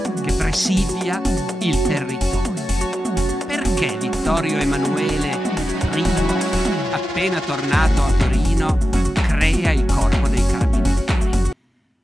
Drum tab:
CC |----------------|----------------|----------------|----------------|
HH |--o---o---o---o-|--o--oo---o---o-|--o---o---o---o-|--o--oo---------|
SH |xx-xxx-xxx-xxx-x|xx-xxx-xxx-xxx-x|xx-xxx-xxx-xxx-x|xx-xxx-x--------|
CP |----------------|----------------|----------------|----------------|
T2 |o----o----o----o|----o----o----o-|---o----o----o--|--o----o--------|
BD |o---o---o---o---|o---o---o---o---|o-o-o-o-o-o-o-o-|oooooooo--------|

CC |x---------------|----------------|
HH |--o--oo---o---o-|--o--oo---o---o-|
SH |xx-xxx-xxx-xxx-x|xx-xxx-xxx-xxx-x|
CP |----x-------x---|----x-------x---|
T2 |o----o----o----o|----o----o----o-|
BD |o---o---o---o---|o---o---o---o---|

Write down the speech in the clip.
che presidia il territorio. Perché Vittorio Emanuele I, appena tornato a Torino, crea il corpo dei carabinieri?